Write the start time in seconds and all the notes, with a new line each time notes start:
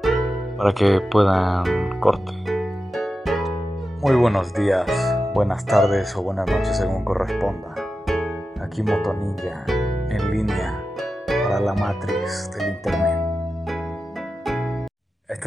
0.03 B1 E4 F#4 A4 B4
0.84 E4 F#4 A4 B4
1.33 E4 F#4 A4
1.65 B1 D#4 F#4 A4 B4
2.13 F#2
2.45 D#4 F#4 A4 B4
2.94 D#4 F#4 A4 C#5
3.25 E2 E4 G#4 B4 C#5
3.86 A4
4.06 E4 G#4 B4 C#5 D#5
4.55 E4 G#4 C#5
4.87 B1 E4 G#4 B4 C#5 E5
5.35 B1
5.67 E4 G#4 B4 C#5 F#5
6.47 A1 E4 G#4 A4 C#5 E5
7.28 E4 G#4 A4 C#5
7.76 E4 G#4 C#5
8.07 E2 E4 G#4 A4 C#5
8.56 E2
8.87 E4 G#4 A4 C#5
9.38 C#5
9.67 B1 E4 F#4 A4 B4
10.19 A4
10.48 E4 F#4 A4 A#4 B4
10.67 B4
10.96 E4 F#4 B4 C#5
11.28 B1 D#4 F#4 A4 B4 D5
11.47 D#5
11.76 F#2 B4
12.07 D#4 F#4 A4 B4 C5
12.28 C#5
12.60 D#5
12.86 E2 C#4 E4 G#4 B4
12.92 E5
13.67 C#4 E4 G#4 B4
14.16 C#4 E4 B4
14.46 B1 C#4 E4 G#4 B4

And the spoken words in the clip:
para que puedan corte. Muy buenos días, buenas tardes o buenas noches según corresponda. Aquí Moto Ninja en línea para la Matrix del Internet. Este